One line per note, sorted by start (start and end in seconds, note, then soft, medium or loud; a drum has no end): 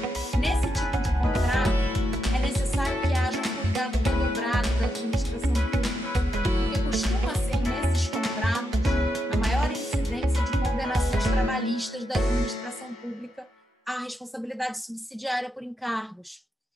0.00 1.61 B3 medium
0.00 0.13 B3 medium
0.00 1.02 E4 medium
0.00 1.02 G#4 medium
0.00 1.02 C#5 medium
0.15 0.22 B1 soft
0.15 0.43 B5 medium
0.15 muted clean electric guitar stroke soft
0.15 open hi-hat medium
0.33 0.42 B1 medium
0.33 0.43 C#4 medium
0.33 kick medium
0.33 closed hi-hat medium
0.45 0.66 B1 loud
0.45 0.62 G#5 medium
0.45 kick medium
0.45 closed hi-hat medium
0.63 0.73 C#4 medium
0.63 0.75 A5 medium
0.63 kick medium
0.75 0.97 C#4 medium
0.75 0.97 E4 medium
0.75 0.97 B4 medium
0.75 0.92 G#5 medium
0.75 muted clean electric guitar stroke soft
0.75 kick medium
0.75 closed hi-hat medium
0.93 1.03 C#4 medium
0.93 1.05 F#5 medium
0.93 kick medium
0.93 closed hi-hat medium
1.05 1.26 C#2 medium
1.05 1.22 G#5 medium
1.05 muted clean electric guitar stroke soft
1.05 kick medium
1.05 closed hi-hat medium
1.23 1.40 C#4 medium
1.23 1.35 D#4 medium
1.23 1.41 E4 medium
1.23 1.41 B4 medium
1.23 1.35 B4 medium
1.23 1.35 D#5 medium
1.23 kick medium
1.35 1.48 E2 loud
1.35 1.50 B3 medium
1.35 1.53 F#4 medium
1.35 1.53 D#5 medium
1.35 1.63 E5 medium
1.35 kick medium
1.35 open hi-hat medium
1.53 1.63 G#3 medium
1.53 1.70 C#4 medium
1.53 1.64 E4 medium
1.53 1.65 E4 medium
1.53 1.71 B4 medium
1.53 1.66 C#5 medium
1.53 kick medium
1.53 closed hi-hat soft
1.65 1.86 F#1 loud
1.65 1.80 F#3 medium
1.65 4.01 A3 medium
1.65 1.93 E4 loud
1.65 4.01 E4 medium
1.65 1.93 F#4 medium
1.65 4.02 F#4 medium
1.65 1.93 A4 loud
1.65 4.02 C#5 medium
1.65 kick loud
1.65 closed hi-hat medium
1.65 tambourine medium
1.95 muted clean electric guitar stroke soft
1.95 kick loud
1.95 closed hi-hat medium
2.13 2.18 A1 soft
2.13 2.23 A3 medium
2.13 closed hi-hat medium
2.24 2.46 A1 loud
2.24 snare loud
2.24 clap medium
2.24 closed hi-hat medium
2.24 tambourine medium
2.43 2.53 B3 medium
2.55 muted clean electric guitar stroke medium
2.55 kick medium
2.55 closed hi-hat medium
2.55 tambourine medium
2.73 2.83 C#4 medium
2.73 kick medium
2.73 closed hi-hat medium
2.85 2.93 E2 soft
2.85 3.07 E4 medium
2.85 3.07 F#4 medium
2.85 3.07 A4 medium
2.85 closed hi-hat medium
2.85 tambourine medium
3.03 3.24 E2 medium
3.03 3.13 C#4 medium
3.15 muted clean electric guitar stroke soft
3.15 closed hi-hat medium
3.15 tambourine medium
3.33 3.43 C#4 medium
3.33 3.50 E4 medium
3.33 3.51 F#4 medium
3.33 3.51 A4 medium
3.33 closed hi-hat soft
3.44 muted clean electric guitar stroke soft
3.44 snare loud
3.44 clap loud
3.44 closed hi-hat medium
3.44 tambourine loud
3.64 3.72 F#2 medium
3.75 3.90 B3 medium
3.75 closed hi-hat medium
3.75 tambourine medium
3.93 4.02 B1 loud
3.93 4.03 A3 medium
3.93 closed hi-hat medium
4.05 4.26 C#2 loud
4.05 6.41 B3 medium
4.05 4.33 C#4 loud
4.05 4.20 C#4 medium
4.05 4.33 E4 medium
4.05 6.41 E4 medium
4.05 6.42 G#4 medium
4.05 4.33 B4 loud
4.05 6.42 C#5 medium
4.05 kick loud
4.05 closed hi-hat medium
4.05 tambourine medium
4.35 muted clean electric guitar stroke soft
4.35 closed hi-hat medium
4.53 4.58 B1 soft
4.53 4.63 G#3 medium
4.53 kick medium
4.53 closed hi-hat soft
4.64 4.86 B1 medium
4.64 snare loud
4.64 clap loud
4.64 closed hi-hat medium
4.64 tambourine medium
4.83 4.93 B3 medium
4.95 muted clean electric guitar stroke soft
4.95 closed hi-hat medium
4.95 tambourine medium
5.13 5.23 C#4 medium
5.13 kick medium
5.13 closed hi-hat medium
5.25 5.33 C#2 soft
5.25 closed hi-hat medium
5.25 tambourine medium
5.43 5.64 C#2 loud
5.43 5.53 C#4 medium
5.55 5.77 C#4 medium
5.55 5.77 E4 medium
5.55 5.77 B4 medium
5.55 muted clean electric guitar stroke soft
5.55 closed hi-hat medium
5.55 tambourine medium
5.73 5.83 C#4 medium
5.73 kick loud
5.73 closed hi-hat soft
5.84 muted clean electric guitar stroke soft
5.84 snare loud
5.84 clap loud
5.84 closed hi-hat medium
5.84 tambourine loud
6.03 6.20 C#4 medium
6.03 6.21 E4 medium
6.03 6.21 B4 medium
6.15 6.28 C#2 loud
6.15 6.30 B3 medium
6.15 kick medium
6.15 closed hi-hat medium
6.15 tambourine medium
6.33 6.42 E1 medium
6.33 6.43 G#3 medium
6.33 6.50 C#4 medium
6.33 6.44 E4 medium
6.33 6.51 B4 medium
6.33 closed hi-hat medium
6.45 6.66 F#1 loud
6.45 6.60 F#3 medium
6.45 8.81 A3 medium
6.45 6.73 E4 loud
6.45 8.81 E4 medium
6.45 6.73 F#4 loud
6.45 8.82 F#4 medium
6.45 6.73 A4 loud
6.45 8.82 C#5 medium
6.45 kick loud
6.45 closed hi-hat medium
6.75 muted clean electric guitar stroke soft
6.75 kick medium
6.75 closed hi-hat medium
6.93 6.98 A1 soft
6.93 7.03 A3 medium
6.93 closed hi-hat soft
7.04 7.26 A1 loud
7.04 snare loud
7.04 clap loud
7.04 closed hi-hat medium
7.23 7.33 B3 medium
7.35 muted clean electric guitar stroke soft
7.35 kick medium
7.35 closed hi-hat medium
7.53 7.63 C#4 medium
7.53 kick medium
7.53 closed hi-hat medium
7.65 7.72 E2 medium
7.65 7.87 E4 medium
7.65 7.87 F#4 medium
7.65 7.87 A4 medium
7.65 closed hi-hat medium
7.83 8.04 E2 loud
7.83 7.93 C#4 medium
7.95 muted clean electric guitar stroke soft
7.95 closed hi-hat medium
8.13 8.23 C#4 medium
8.13 8.30 E4 medium
8.13 8.31 F#4 medium
8.13 8.31 A4 medium
8.13 closed hi-hat medium
8.24 muted clean electric guitar stroke soft
8.24 snare loud
8.24 clap loud
8.24 closed hi-hat medium
8.43 8.51 F#2 medium
8.55 8.70 B3 medium
8.55 closed hi-hat medium
8.73 8.81 B1 loud
8.73 8.83 A3 medium
8.73 closed hi-hat soft
8.85 9.06 C#2 loud
8.85 11.21 B3 medium
8.85 9.13 C#4 loud
8.85 9.00 C#4 medium
8.85 9.13 E4 medium
8.85 11.21 E4 medium
8.85 10.33 G#4 medium
8.85 9.13 B4 loud
8.85 10.33 C#5 medium
8.85 kick loud
8.85 closed hi-hat medium
9.15 muted clean electric guitar stroke soft
9.15 closed hi-hat medium
9.33 9.38 B1 soft
9.33 9.43 G#3 medium
9.33 kick medium
9.33 closed hi-hat medium
9.44 9.66 B1 medium
9.44 snare loud
9.44 clap loud
9.44 closed hi-hat medium
9.63 9.72 B3 medium
9.75 muted clean electric guitar stroke medium
9.75 open hi-hat medium
9.93 10.03 C#4 medium
9.93 kick medium
9.93 closed hi-hat medium
10.05 10.12 C#2 medium
10.05 closed hi-hat medium
10.23 10.44 C#2 medium
10.23 10.33 C#4 medium
10.35 10.57 C#4 medium
10.35 10.57 E4 medium
10.35 10.57 B4 medium
10.35 muted clean electric guitar stroke soft
10.35 closed hi-hat medium
10.53 10.63 C#4 medium
10.53 kick loud
10.53 closed hi-hat soft
10.65 10.83 B4 medium
10.65 10.83 G#5 medium
10.65 muted clean electric guitar stroke soft
10.65 kick medium
10.65 closed hi-hat medium
10.83 11.00 C#4 medium
10.83 11.00 E4 medium
10.83 11.01 B4 medium
10.83 10.95 D#5 medium
10.83 10.95 B5 medium
10.95 11.08 C#2 loud
10.95 11.10 B3 medium
10.95 11.13 B4 medium
10.95 11.13 G#5 medium
10.95 kick medium
10.95 open hi-hat medium
11.13 11.21 E1 medium
11.13 11.23 G#3 medium
11.13 11.30 C#4 medium
11.13 11.23 E4 medium
11.13 11.42 G#4 soft
11.13 11.31 B4 medium
11.13 11.42 E5 medium
11.13 kick loud
11.13 closed hi-hat medium
11.25 11.44 F#1 medium
11.25 11.37 A3 medium
11.25 11.45 A3 medium
11.25 11.44 E4 medium
11.25 11.45 E4 medium
11.25 11.44 F#4 medium
11.25 11.44 A4 medium
11.25 11.44 C#5 medium
11.25 kick loud
11.25 snare medium
12.15 12.43 F#1 medium
12.15 12.33 A3 medium
12.15 12.43 A3 medium
12.15 12.38 E4 medium
12.15 12.43 E4 medium
12.15 12.39 F#4 medium
12.15 12.43 F#4 medium
12.15 12.39 A4 medium
12.15 12.43 C#5 loud
12.15 kick loud
12.15 crash medium